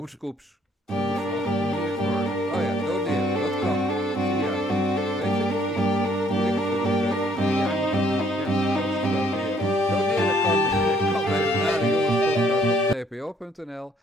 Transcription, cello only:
0, 0, Header, 1, 2, 480
1, 0, Start_track
1, 0, Key_signature, -2, "minor"
1, 0, Tempo, 558659
1, 775, Time_signature, 4, 2, 24, 8
1, 1252, Tempo, 539568
1, 7492, Tempo, 563380
1, 9412, Tempo, 542005
1, 11364, End_track
2, 0, Start_track
2, 0, Title_t, "Cello"
2, 0, Program_c, 0, 42
2, 772, Note_on_c, 0, 43, 28
2, 1174, Note_off_c, 0, 43, 0
2, 1253, Note_on_c, 0, 43, 31
2, 1657, Note_off_c, 0, 43, 0
2, 1732, Note_on_c, 0, 43, 31
2, 2133, Note_off_c, 0, 43, 0
2, 2216, Note_on_c, 0, 43, 26
2, 2620, Note_off_c, 0, 43, 0
2, 2702, Note_on_c, 0, 43, 32
2, 3101, Note_off_c, 0, 43, 0
2, 3179, Note_on_c, 0, 43, 34
2, 3578, Note_off_c, 0, 43, 0
2, 3659, Note_on_c, 0, 43, 33
2, 4053, Note_off_c, 0, 43, 0
2, 4137, Note_on_c, 0, 43, 32
2, 4537, Note_off_c, 0, 43, 0
2, 4614, Note_on_c, 0, 43, 36
2, 5011, Note_off_c, 0, 43, 0
2, 5086, Note_on_c, 0, 43, 38
2, 5484, Note_off_c, 0, 43, 0
2, 5563, Note_on_c, 0, 43, 40
2, 5964, Note_off_c, 0, 43, 0
2, 6045, Note_on_c, 0, 43, 35
2, 6446, Note_off_c, 0, 43, 0
2, 6527, Note_on_c, 0, 43, 42
2, 6929, Note_off_c, 0, 43, 0
2, 7010, Note_on_c, 0, 43, 41
2, 7414, Note_off_c, 0, 43, 0
2, 7491, Note_on_c, 0, 43, 45
2, 7891, Note_off_c, 0, 43, 0
2, 7969, Note_on_c, 0, 43, 36
2, 8379, Note_off_c, 0, 43, 0
2, 8461, Note_on_c, 0, 43, 32
2, 8529, Note_off_c, 0, 43, 0
2, 8701, Note_on_c, 0, 43, 30
2, 8769, Note_off_c, 0, 43, 0
2, 8939, Note_on_c, 0, 43, 27
2, 9007, Note_off_c, 0, 43, 0
2, 9179, Note_on_c, 0, 43, 26
2, 9248, Note_off_c, 0, 43, 0
2, 9415, Note_on_c, 0, 43, 32
2, 9486, Note_off_c, 0, 43, 0
2, 9657, Note_on_c, 0, 43, 30
2, 9727, Note_off_c, 0, 43, 0
2, 9897, Note_on_c, 0, 43, 30
2, 9968, Note_off_c, 0, 43, 0
2, 10138, Note_on_c, 0, 43, 27
2, 10208, Note_off_c, 0, 43, 0
2, 10376, Note_on_c, 0, 46, 36
2, 10447, Note_off_c, 0, 46, 0
2, 10616, Note_on_c, 0, 46, 34
2, 10687, Note_off_c, 0, 46, 0
2, 10859, Note_on_c, 0, 46, 36
2, 10930, Note_off_c, 0, 46, 0
2, 11096, Note_on_c, 0, 46, 34
2, 11167, Note_off_c, 0, 46, 0
2, 11335, Note_on_c, 0, 46, 41
2, 11364, Note_off_c, 0, 46, 0
2, 11364, End_track
0, 0, End_of_file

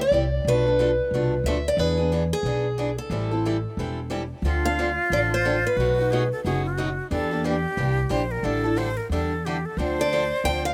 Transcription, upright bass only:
0, 0, Header, 1, 2, 480
1, 0, Start_track
1, 0, Key_signature, 0, "minor"
1, 0, Tempo, 333148
1, 644, Time_signature, 4, 2, 24, 8
1, 6394, Key_signature, -1, "minor"
1, 15471, End_track
2, 0, Start_track
2, 0, Title_t, "Upright bass"
2, 0, Program_c, 0, 32
2, 164, Note_on_c, 0, 36, 76
2, 572, Note_off_c, 0, 36, 0
2, 642, Note_on_c, 0, 35, 78
2, 1411, Note_off_c, 0, 35, 0
2, 1597, Note_on_c, 0, 36, 72
2, 2007, Note_off_c, 0, 36, 0
2, 2073, Note_on_c, 0, 38, 75
2, 2485, Note_off_c, 0, 38, 0
2, 2546, Note_on_c, 0, 40, 87
2, 3320, Note_off_c, 0, 40, 0
2, 3499, Note_on_c, 0, 35, 79
2, 4274, Note_off_c, 0, 35, 0
2, 4462, Note_on_c, 0, 33, 83
2, 5235, Note_off_c, 0, 33, 0
2, 5432, Note_on_c, 0, 28, 76
2, 6200, Note_off_c, 0, 28, 0
2, 6370, Note_on_c, 0, 38, 83
2, 7146, Note_off_c, 0, 38, 0
2, 7349, Note_on_c, 0, 33, 74
2, 8117, Note_off_c, 0, 33, 0
2, 8306, Note_on_c, 0, 35, 80
2, 9075, Note_off_c, 0, 35, 0
2, 9286, Note_on_c, 0, 30, 84
2, 10048, Note_off_c, 0, 30, 0
2, 10241, Note_on_c, 0, 40, 89
2, 11005, Note_off_c, 0, 40, 0
2, 11196, Note_on_c, 0, 36, 80
2, 11602, Note_off_c, 0, 36, 0
2, 11673, Note_on_c, 0, 34, 81
2, 12081, Note_off_c, 0, 34, 0
2, 12144, Note_on_c, 0, 33, 84
2, 12918, Note_off_c, 0, 33, 0
2, 13104, Note_on_c, 0, 40, 80
2, 13880, Note_off_c, 0, 40, 0
2, 14074, Note_on_c, 0, 38, 85
2, 14847, Note_off_c, 0, 38, 0
2, 15040, Note_on_c, 0, 38, 77
2, 15452, Note_off_c, 0, 38, 0
2, 15471, End_track
0, 0, End_of_file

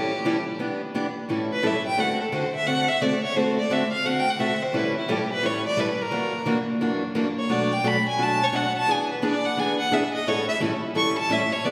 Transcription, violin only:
0, 0, Header, 1, 2, 480
1, 0, Start_track
1, 0, Tempo, 345224
1, 829, Time_signature, 4, 2, 24, 8
1, 16294, End_track
2, 0, Start_track
2, 0, Title_t, "Violin"
2, 0, Program_c, 0, 40
2, 0, Note_on_c, 0, 67, 79
2, 789, Note_off_c, 0, 67, 0
2, 2120, Note_on_c, 0, 71, 84
2, 2314, Note_on_c, 0, 76, 79
2, 2335, Note_off_c, 0, 71, 0
2, 2584, Note_off_c, 0, 76, 0
2, 2592, Note_on_c, 0, 79, 95
2, 2784, Note_on_c, 0, 78, 83
2, 2805, Note_off_c, 0, 79, 0
2, 3059, Note_off_c, 0, 78, 0
2, 3070, Note_on_c, 0, 69, 46
2, 3260, Note_on_c, 0, 72, 77
2, 3281, Note_off_c, 0, 69, 0
2, 3537, Note_off_c, 0, 72, 0
2, 3548, Note_on_c, 0, 76, 91
2, 3706, Note_on_c, 0, 78, 92
2, 3727, Note_off_c, 0, 76, 0
2, 4009, Note_on_c, 0, 76, 90
2, 4029, Note_off_c, 0, 78, 0
2, 4194, Note_on_c, 0, 74, 81
2, 4215, Note_off_c, 0, 76, 0
2, 4483, Note_off_c, 0, 74, 0
2, 4497, Note_on_c, 0, 73, 86
2, 4675, Note_on_c, 0, 72, 80
2, 4696, Note_off_c, 0, 73, 0
2, 4964, Note_off_c, 0, 72, 0
2, 4986, Note_on_c, 0, 74, 77
2, 5177, Note_on_c, 0, 76, 74
2, 5198, Note_off_c, 0, 74, 0
2, 5442, Note_off_c, 0, 76, 0
2, 5450, Note_on_c, 0, 77, 99
2, 5643, Note_on_c, 0, 78, 84
2, 5663, Note_off_c, 0, 77, 0
2, 5825, Note_on_c, 0, 79, 104
2, 5846, Note_off_c, 0, 78, 0
2, 5975, Note_on_c, 0, 78, 74
2, 5996, Note_off_c, 0, 79, 0
2, 6116, Note_on_c, 0, 76, 81
2, 6137, Note_off_c, 0, 78, 0
2, 6429, Note_on_c, 0, 72, 83
2, 6449, Note_off_c, 0, 76, 0
2, 6623, Note_on_c, 0, 71, 78
2, 6644, Note_off_c, 0, 72, 0
2, 6898, Note_off_c, 0, 71, 0
2, 6913, Note_on_c, 0, 64, 66
2, 7099, Note_on_c, 0, 67, 65
2, 7119, Note_off_c, 0, 64, 0
2, 7376, Note_off_c, 0, 67, 0
2, 7401, Note_on_c, 0, 71, 85
2, 7584, Note_on_c, 0, 73, 82
2, 7605, Note_off_c, 0, 71, 0
2, 7859, Note_off_c, 0, 73, 0
2, 7869, Note_on_c, 0, 74, 98
2, 8062, Note_on_c, 0, 71, 80
2, 8083, Note_off_c, 0, 74, 0
2, 8360, Note_on_c, 0, 70, 83
2, 8381, Note_off_c, 0, 71, 0
2, 9008, Note_off_c, 0, 70, 0
2, 10273, Note_on_c, 0, 73, 83
2, 10457, Note_on_c, 0, 74, 80
2, 10478, Note_off_c, 0, 73, 0
2, 10751, Note_on_c, 0, 79, 91
2, 10772, Note_off_c, 0, 74, 0
2, 10940, Note_on_c, 0, 83, 101
2, 10961, Note_off_c, 0, 79, 0
2, 11216, Note_off_c, 0, 83, 0
2, 11244, Note_on_c, 0, 80, 91
2, 11436, Note_on_c, 0, 81, 100
2, 11456, Note_off_c, 0, 80, 0
2, 11720, Note_on_c, 0, 73, 86
2, 11741, Note_off_c, 0, 81, 0
2, 11898, Note_on_c, 0, 78, 88
2, 11919, Note_off_c, 0, 73, 0
2, 12175, Note_off_c, 0, 78, 0
2, 12207, Note_on_c, 0, 81, 105
2, 12391, Note_on_c, 0, 80, 90
2, 12412, Note_off_c, 0, 81, 0
2, 12662, Note_off_c, 0, 80, 0
2, 12680, Note_on_c, 0, 71, 47
2, 12862, Note_on_c, 0, 74, 84
2, 12883, Note_off_c, 0, 71, 0
2, 13140, Note_on_c, 0, 78, 92
2, 13161, Note_off_c, 0, 74, 0
2, 13337, Note_on_c, 0, 80, 89
2, 13357, Note_off_c, 0, 78, 0
2, 13609, Note_off_c, 0, 80, 0
2, 13618, Note_on_c, 0, 78, 97
2, 13817, Note_on_c, 0, 76, 85
2, 13838, Note_off_c, 0, 78, 0
2, 14084, Note_off_c, 0, 76, 0
2, 14092, Note_on_c, 0, 75, 91
2, 14291, Note_on_c, 0, 73, 87
2, 14312, Note_off_c, 0, 75, 0
2, 14571, Note_off_c, 0, 73, 0
2, 14578, Note_on_c, 0, 76, 93
2, 14684, Note_off_c, 0, 76, 0
2, 15255, Note_on_c, 0, 85, 88
2, 15513, Note_off_c, 0, 85, 0
2, 15550, Note_on_c, 0, 81, 105
2, 15740, Note_on_c, 0, 76, 90
2, 15760, Note_off_c, 0, 81, 0
2, 16020, Note_on_c, 0, 73, 94
2, 16040, Note_off_c, 0, 76, 0
2, 16194, Note_on_c, 0, 74, 85
2, 16215, Note_off_c, 0, 73, 0
2, 16294, Note_off_c, 0, 74, 0
2, 16294, End_track
0, 0, End_of_file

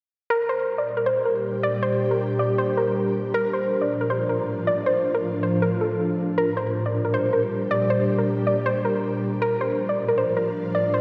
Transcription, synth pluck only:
0, 0, Header, 1, 2, 480
1, 0, Start_track
1, 0, Key_signature, -2, "minor"
1, 0, Tempo, 379747
1, 384, Time_signature, 4, 2, 24, 8
1, 13909, End_track
2, 0, Start_track
2, 0, Title_t, "Synth pluck"
2, 0, Program_c, 0, 84
2, 381, Note_on_c, 0, 70, 99
2, 589, Note_off_c, 0, 70, 0
2, 622, Note_on_c, 0, 72, 81
2, 961, Note_off_c, 0, 72, 0
2, 988, Note_on_c, 0, 74, 72
2, 1193, Note_off_c, 0, 74, 0
2, 1225, Note_on_c, 0, 70, 76
2, 1328, Note_off_c, 0, 70, 0
2, 1342, Note_on_c, 0, 72, 93
2, 1549, Note_off_c, 0, 72, 0
2, 1585, Note_on_c, 0, 70, 78
2, 2036, Note_off_c, 0, 70, 0
2, 2064, Note_on_c, 0, 74, 84
2, 2270, Note_off_c, 0, 74, 0
2, 2308, Note_on_c, 0, 72, 96
2, 2645, Note_off_c, 0, 72, 0
2, 2666, Note_on_c, 0, 70, 77
2, 3004, Note_off_c, 0, 70, 0
2, 3024, Note_on_c, 0, 74, 78
2, 3230, Note_off_c, 0, 74, 0
2, 3265, Note_on_c, 0, 72, 86
2, 3471, Note_off_c, 0, 72, 0
2, 3505, Note_on_c, 0, 70, 76
2, 4182, Note_off_c, 0, 70, 0
2, 4225, Note_on_c, 0, 70, 109
2, 4431, Note_off_c, 0, 70, 0
2, 4466, Note_on_c, 0, 72, 83
2, 4803, Note_off_c, 0, 72, 0
2, 4822, Note_on_c, 0, 74, 75
2, 5029, Note_off_c, 0, 74, 0
2, 5067, Note_on_c, 0, 70, 74
2, 5169, Note_off_c, 0, 70, 0
2, 5183, Note_on_c, 0, 72, 87
2, 5389, Note_off_c, 0, 72, 0
2, 5425, Note_on_c, 0, 70, 73
2, 5876, Note_off_c, 0, 70, 0
2, 5905, Note_on_c, 0, 74, 77
2, 6111, Note_off_c, 0, 74, 0
2, 6146, Note_on_c, 0, 72, 91
2, 6484, Note_off_c, 0, 72, 0
2, 6503, Note_on_c, 0, 70, 87
2, 6842, Note_off_c, 0, 70, 0
2, 6863, Note_on_c, 0, 72, 82
2, 7070, Note_off_c, 0, 72, 0
2, 7106, Note_on_c, 0, 70, 87
2, 7311, Note_off_c, 0, 70, 0
2, 7343, Note_on_c, 0, 69, 73
2, 8020, Note_off_c, 0, 69, 0
2, 8061, Note_on_c, 0, 70, 98
2, 8269, Note_off_c, 0, 70, 0
2, 8302, Note_on_c, 0, 72, 85
2, 8641, Note_off_c, 0, 72, 0
2, 8669, Note_on_c, 0, 74, 72
2, 8873, Note_off_c, 0, 74, 0
2, 8906, Note_on_c, 0, 70, 75
2, 9008, Note_off_c, 0, 70, 0
2, 9022, Note_on_c, 0, 72, 95
2, 9229, Note_off_c, 0, 72, 0
2, 9264, Note_on_c, 0, 70, 79
2, 9715, Note_off_c, 0, 70, 0
2, 9744, Note_on_c, 0, 74, 85
2, 9950, Note_off_c, 0, 74, 0
2, 9987, Note_on_c, 0, 72, 95
2, 10324, Note_off_c, 0, 72, 0
2, 10344, Note_on_c, 0, 70, 74
2, 10683, Note_off_c, 0, 70, 0
2, 10703, Note_on_c, 0, 74, 80
2, 10910, Note_off_c, 0, 74, 0
2, 10944, Note_on_c, 0, 72, 90
2, 11150, Note_off_c, 0, 72, 0
2, 11184, Note_on_c, 0, 70, 80
2, 11861, Note_off_c, 0, 70, 0
2, 11904, Note_on_c, 0, 70, 104
2, 12110, Note_off_c, 0, 70, 0
2, 12146, Note_on_c, 0, 72, 82
2, 12484, Note_off_c, 0, 72, 0
2, 12502, Note_on_c, 0, 74, 77
2, 12709, Note_off_c, 0, 74, 0
2, 12746, Note_on_c, 0, 70, 81
2, 12848, Note_off_c, 0, 70, 0
2, 12863, Note_on_c, 0, 72, 92
2, 13070, Note_off_c, 0, 72, 0
2, 13103, Note_on_c, 0, 70, 78
2, 13555, Note_off_c, 0, 70, 0
2, 13584, Note_on_c, 0, 74, 80
2, 13790, Note_off_c, 0, 74, 0
2, 13825, Note_on_c, 0, 72, 93
2, 13909, Note_off_c, 0, 72, 0
2, 13909, End_track
0, 0, End_of_file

